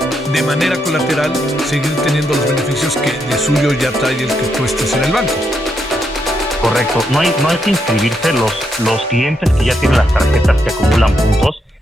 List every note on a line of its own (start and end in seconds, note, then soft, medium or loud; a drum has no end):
0.00 0.18 C3 medium
0.00 1.59 C4 medium
0.00 0.42 E4 medium
0.00 0.18 E4 medium
0.00 1.59 G4 medium
0.00 0.18 G4 medium
0.00 0.42 A4 medium
0.00 0.18 B4 medium
0.00 0.18 C5 medium
0.00 0.42 D5 medium
0.00 8.97 D5 medium
0.00 0.18 D5 loud
0.00 6.32 E5 medium
0.00 0.30 F#5 medium
0.00 8.97 D6 medium
0.00 closed hi-hat soft
0.00 riser medium
0.00 shaker soft
0.12 kick loud
0.12 snare medium
0.12 snare loud
0.12 closed hi-hat medium
0.12 open hi-hat medium
0.12 shaker soft
0.25 kick medium
0.25 closed hi-hat medium
0.36 0.49 C3 medium
0.36 0.49 E4 medium
0.36 0.49 G4 medium
0.36 0.49 B4 medium
0.36 0.49 C5 medium
0.36 0.49 D5 medium
0.36 open hi-hat loud
0.36 shaker medium
0.50 snare medium
0.50 closed hi-hat soft
0.50 shaker soft
0.61 0.73 C3 medium
0.61 0.73 E4 medium
0.61 0.73 G4 medium
0.61 0.73 B4 medium
0.61 0.73 C5 medium
0.61 0.73 D5 medium
0.61 kick loud
0.61 snare medium
0.61 closed hi-hat medium
0.61 shaker medium
0.61 shaker soft
0.75 snare soft
0.75 closed hi-hat soft
0.86 open hi-hat loud
0.86 shaker medium
0.99 1.32 C3 medium
0.99 1.32 E4 medium
0.99 1.32 G4 medium
0.99 1.32 B4 medium
0.99 1.32 C5 medium
0.99 1.32 G5 loud
0.99 closed hi-hat soft
0.99 shaker soft
1.10 kick loud
1.10 snare medium
1.10 snare loud
1.10 closed hi-hat medium
1.10 shaker medium
1.10 shaker soft
1.24 snare soft
1.24 closed hi-hat soft
1.35 1.57 D3 medium
1.35 1.57 E4 medium
1.35 1.57 G4 medium
1.35 1.57 B4 medium
1.35 1.57 C5 medium
1.35 1.57 D5 loud
1.35 open hi-hat loud
1.35 shaker medium
1.48 closed hi-hat soft
1.48 shaker soft
1.59 1.72 D3 medium
1.59 3.31 D3 medium
1.59 1.72 E4 medium
1.59 1.72 F#4 medium
1.59 1.72 A4 medium
1.59 1.72 C5 medium
1.59 1.72 D5 loud
1.59 kick loud
1.59 snare medium
1.59 closed hi-hat medium
1.59 shaker medium
1.59 shaker soft
1.73 closed hi-hat soft
1.79 3.31 F#4 medium
1.84 snare medium
1.84 open hi-hat loud
1.84 shaker medium
1.97 2.15 D3 medium
1.97 2.15 E4 medium
1.97 2.15 F#4 medium
1.97 2.15 A4 medium
1.97 2.15 C5 medium
1.97 2.15 D5 loud
1.97 snare soft
1.97 closed hi-hat soft
1.97 shaker soft
2.08 kick loud
2.08 snare medium
2.08 snare loud
2.08 closed hi-hat medium
2.08 shaker medium
2.08 shaker soft
2.22 closed hi-hat soft
2.33 2.45 D3 medium
2.33 2.45 E4 medium
2.33 2.45 F#4 medium
2.33 2.45 A4 medium
2.33 2.42 C5 medium
2.33 2.45 C5 medium
2.33 2.45 D5 medium
2.33 snare medium
2.33 snare soft
2.33 open hi-hat loud
2.33 shaker medium
2.37 3.31 B5 medium
2.47 2.54 C5 medium
2.47 closed hi-hat soft
2.47 shaker soft
2.58 2.70 D3 medium
2.58 2.70 E4 medium
2.58 2.70 F#4 medium
2.58 2.70 A4 medium
2.58 2.70 C5 medium
2.58 2.70 D5 loud
2.58 kick loud
2.58 snare medium
2.58 closed hi-hat medium
2.58 shaker medium
2.58 shaker soft
2.71 snare soft
2.71 closed hi-hat soft
2.82 snare medium
2.82 snare soft
2.82 open hi-hat loud
2.82 shaker medium
2.96 3.29 D3 loud
2.96 3.29 E4 medium
2.96 3.29 F#4 medium
2.96 3.29 A4 medium
2.96 3.29 C5 medium
2.96 3.11 D5 medium
2.96 3.29 F#5 loud
2.96 shaker soft
3.07 kick loud
3.07 snare medium
3.07 snare loud
3.07 closed hi-hat medium
3.07 shaker medium
3.07 shaker soft
3.21 snare soft
3.21 closed hi-hat medium
3.31 3.53 A3 medium
3.31 5.53 A3 medium
3.31 3.53 E4 medium
3.31 3.53 G4 medium
3.31 3.53 A4 medium
3.31 3.40 C5 medium
3.31 3.53 C5 medium
3.31 3.53 E5 loud
3.31 snare medium
3.31 open hi-hat loud
3.31 shaker medium
3.45 3.52 C5 medium
3.45 shaker soft
3.56 3.68 A3 medium
3.56 3.68 E4 medium
3.56 3.68 G4 medium
3.56 3.68 A4 medium
3.56 3.68 C5 medium
3.56 3.73 D5 medium
3.56 3.68 E5 loud
3.56 kick loud
3.56 snare medium
3.56 closed hi-hat medium
3.56 shaker medium
3.56 shaker soft
3.67 6.32 G4 medium
3.67 closed hi-hat medium
3.81 snare medium
3.81 open hi-hat loud
3.81 shaker medium
3.94 4.11 A3 medium
3.94 4.11 E4 medium
3.94 4.11 G4 medium
3.94 4.11 A4 medium
3.94 4.11 C5 medium
3.94 5.53 C5 medium
3.94 4.11 D5 loud
3.94 closed hi-hat soft
3.94 shaker soft
4.05 kick loud
4.05 snare medium
4.05 snare loud
4.05 closed hi-hat medium
4.05 open hi-hat medium
4.05 shaker soft
4.19 kick medium
4.19 closed hi-hat medium
4.30 4.42 A3 medium
4.30 4.42 E4 medium
4.30 4.42 G4 medium
4.30 4.42 A4 medium
4.30 4.42 C5 medium
4.30 4.42 E5 medium
4.30 snare medium
4.30 open hi-hat loud
4.30 shaker medium
4.43 snare medium
4.43 closed hi-hat soft
4.43 shaker soft
4.54 4.67 A3 medium
4.54 4.67 E4 medium
4.54 4.67 G4 medium
4.54 4.67 A4 medium
4.54 4.67 C5 medium
4.54 4.67 E5 loud
4.54 kick loud
4.54 snare medium
4.54 closed hi-hat medium
4.54 shaker medium
4.54 shaker soft
4.68 snare soft
4.68 closed hi-hat medium
4.79 snare medium
4.79 open hi-hat loud
4.79 shaker medium
4.93 5.26 A3 loud
4.93 5.26 E4 medium
4.93 5.26 G4 medium
4.93 5.26 A4 medium
4.93 5.26 C5 medium
4.93 5.01 D5 medium
4.93 5.26 G5 loud
4.93 closed hi-hat soft
4.93 shaker soft
5.03 5.42 E5 medium
5.03 kick loud
5.03 snare medium
5.03 snare loud
5.03 closed hi-hat medium
5.03 shaker medium
5.03 shaker soft
5.17 snare soft
5.17 closed hi-hat medium
5.28 5.50 E3 medium
5.28 5.50 E4 medium
5.28 5.50 G4 medium
5.28 5.50 A4 medium
5.28 5.50 C5 medium
5.28 5.50 E5 loud
5.28 snare medium
5.28 open hi-hat loud
5.28 shaker medium
5.42 closed hi-hat soft
5.42 shaker soft
5.53 5.65 E3 medium
5.53 5.65 E4 medium
5.53 8.97 E4 medium
5.53 5.65 F#4 medium
5.53 5.65 G4 medium
5.53 5.65 B4 medium
5.53 5.65 D5 loud
5.53 kick loud
5.53 snare medium
5.53 closed hi-hat medium
5.53 shaker medium
5.53 shaker soft
5.66 8.97 A4 medium
5.66 snare medium
5.66 closed hi-hat medium
5.77 snare medium
5.77 open hi-hat medium
5.77 shaker medium
5.91 6.08 E3 medium
5.91 6.08 E4 medium
5.91 6.08 F#4 medium
5.91 6.08 G4 medium
5.91 6.08 B4 medium
5.91 6.08 D5 loud
5.91 snare medium
5.91 snare soft
5.91 closed hi-hat soft
5.91 shaker soft
6.02 kick loud
6.02 snare medium
6.02 snare loud
6.02 closed hi-hat medium
6.02 shaker medium
6.02 shaker soft
6.16 8.97 D5 medium
6.16 snare medium
6.16 closed hi-hat medium
6.16 closed hi-hat soft
6.26 6.39 E3 medium
6.26 6.39 E4 medium
6.26 6.39 F#4 medium
6.26 6.39 G4 medium
6.26 6.39 B4 medium
6.26 6.39 D5 medium
6.26 snare medium
6.26 snare soft
6.26 open hi-hat loud
6.26 shaker medium
6.40 snare medium
6.40 closed hi-hat soft
6.40 shaker soft
6.51 6.63 E3 medium
6.51 6.63 E4 medium
6.51 6.63 F#4 medium
6.51 6.63 G4 medium
6.51 6.63 B4 medium
6.51 6.63 D5 loud
6.51 kick loud
6.51 snare loud
6.51 closed hi-hat medium
6.51 shaker medium
6.51 shaker soft
6.65 snare medium
6.65 closed hi-hat medium
6.76 snare loud
6.76 snare soft
6.76 open hi-hat loud
6.76 shaker medium
6.89 7.22 E3 loud
6.89 7.22 E4 medium
6.89 7.22 F#4 medium
6.89 7.22 G4 medium
6.89 7.22 B4 medium
6.89 7.22 F#5 loud
6.89 snare medium
6.89 shaker soft
7.00 kick loud
7.00 snare loud
7.00 closed hi-hat medium
7.00 shaker medium
7.00 shaker soft
7.14 snare medium
7.14 snare soft
7.14 closed hi-hat medium
7.25 7.47 C3 loud
7.25 7.47 E4 medium
7.25 7.47 F#4 medium
7.25 7.47 G4 medium
7.25 7.47 B4 medium
7.25 7.47 D5 loud
7.25 snare loud
7.25 open hi-hat loud
7.25 shaker medium
7.38 snare medium
7.38 shaker soft
7.49 7.62 C3 medium
7.49 8.97 C3 medium
7.49 7.62 E4 medium
7.49 7.62 G4 medium
7.49 7.62 B4 medium
7.49 7.62 C5 medium
7.49 7.62 D5 loud
7.49 kick loud
7.49 snare loud
7.49 closed hi-hat medium
7.49 shaker medium
7.49 shaker soft
7.63 snare medium
7.63 closed hi-hat medium
7.74 snare loud
7.74 open hi-hat loud
7.74 shaker medium
7.88 8.05 C3 medium
7.88 8.05 E4 medium
7.88 8.05 G4 medium
7.88 8.05 B4 medium
7.88 8.05 C5 medium
7.88 8.05 D5 loud
7.88 snare medium
7.88 closed hi-hat soft
7.88 shaker soft
7.99 kick loud
7.99 snare loud
7.99 closed hi-hat medium
7.99 open hi-hat medium
7.99 shaker soft
8.12 kick medium
8.12 snare medium
8.12 closed hi-hat medium
8.23 8.36 C3 medium
8.23 8.36 E4 medium
8.23 8.36 G4 medium
8.23 8.36 B4 medium
8.23 8.36 C5 medium
8.23 8.36 D5 medium
8.23 snare loud
8.23 open hi-hat loud
8.23 shaker medium
8.37 snare medium
8.37 closed hi-hat soft
8.37 shaker soft
8.48 8.60 C3 medium
8.48 8.60 E4 medium
8.48 8.60 G4 medium
8.48 8.60 B4 medium
8.48 8.60 C5 medium
8.48 8.60 D5 loud
8.48 kick loud
8.48 snare loud
8.48 closed hi-hat medium
8.48 swell medium
8.48 shaker medium
8.48 shaker soft
8.61 snare loud
8.61 snare medium
8.61 closed hi-hat medium
8.72 snare loud
8.72 open hi-hat loud
8.72 shaker medium
8.86 8.97 C3 loud
8.86 8.97 E4 medium
8.86 8.97 G4 medium
8.86 8.97 B4 medium
8.86 8.97 C5 medium
8.86 8.97 G5 loud
8.86 snare medium
8.86 closed hi-hat soft
8.86 shaker soft
9.46 9.56 D2 loud
9.46 9.58 D3 medium
9.46 9.58 E4 medium
9.46 9.58 F#4 medium
9.46 11.18 F#4 medium
9.46 9.58 A4 medium
9.46 9.58 C5 medium
9.46 9.58 D5 loud
9.46 11.47 E5 medium
9.46 11.47 E6 medium
9.46 kick loud
9.46 closed hi-hat medium
9.46 ride medium
9.46 crash loud
9.46 sub drop medium
9.46 shaker medium
9.46 shaker soft
9.58 11.18 B5 medium
9.58 cross-stick medium
9.58 closed hi-hat medium
9.65 11.47 E5 medium
9.71 open hi-hat loud
9.71 ride medium
9.71 shaker medium
9.84 10.18 D2 loud
9.84 10.01 D3 medium
9.84 10.01 E4 medium
9.84 10.01 F#4 medium
9.84 10.01 A4 medium
9.84 10.01 C5 medium
9.84 10.01 D5 loud
9.84 snare soft
9.84 closed hi-hat soft
9.84 shaker soft
9.95 kick loud
9.95 snare loud
9.95 clap loud
9.95 closed hi-hat medium
9.95 ride medium
9.95 shaker medium
9.95 shaker soft
10.09 closed hi-hat medium
10.09 closed hi-hat soft
10.20 10.42 D2 loud
10.20 10.32 D3 medium
10.20 10.32 E4 medium
10.20 10.32 F#4 medium
10.20 10.32 A4 medium
10.20 10.32 C5 medium
10.20 10.29 C5 medium
10.20 10.32 D5 medium
10.20 snare soft
10.20 open hi-hat loud
10.20 ride medium
10.20 shaker medium
10.34 10.41 C5 medium
10.34 cross-stick medium
10.34 closed hi-hat soft
10.34 shaker soft
10.44 10.54 D2 loud
10.44 10.57 D3 medium
10.44 10.57 E4 medium
10.44 10.57 F#4 medium
10.44 10.57 A4 medium
10.44 10.57 C5 medium
10.44 10.57 D5 loud
10.44 kick loud
10.44 closed hi-hat medium
10.44 ride medium
10.44 shaker medium
10.44 shaker soft
10.58 snare soft
10.58 closed hi-hat medium
10.69 cross-stick medium
10.69 snare soft
10.69 open hi-hat loud
10.69 ride medium
10.69 shaker medium
10.83 11.16 D2 medium
10.83 11.16 D3 medium
10.83 11.16 E4 medium
10.83 11.16 F#4 medium
10.83 11.16 A4 medium
10.83 11.16 C5 medium
10.83 10.98 D5 medium
10.83 11.16 F#5 loud
10.83 shaker soft
10.93 kick loud
10.93 snare loud
10.93 clap loud
10.93 closed hi-hat medium
10.93 ride medium
10.93 shaker medium
10.93 shaker soft
11.07 snare soft
11.07 closed hi-hat medium
11.18 11.41 A1 loud
11.18 11.40 A3 medium
11.18 11.40 E4 medium
11.18 11.47 G4 medium
11.18 11.40 G4 medium
11.18 11.40 A4 medium
11.18 11.40 C5 medium
11.18 11.40 E5 loud
11.18 open hi-hat loud
11.18 ride medium
11.18 shaker medium
11.32 11.47 G5 loud
11.32 shaker soft
11.43 11.47 A1 loud
11.43 11.47 A3 medium
11.43 11.47 E4 medium
11.43 11.47 G4 medium
11.43 11.47 A4 medium
11.43 11.47 C5 medium
11.43 11.47 E5 loud
11.43 kick loud
11.43 closed hi-hat medium
11.43 ride medium
11.43 shaker medium
11.43 shaker soft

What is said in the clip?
de manera colateral seguir teniendo los beneficios que de suyo ya trae el que tú estés en el banco. Correcto, no hay, no hay que inscribirse, los, los clientes que ya tienen las tarjetas que acumulan puntos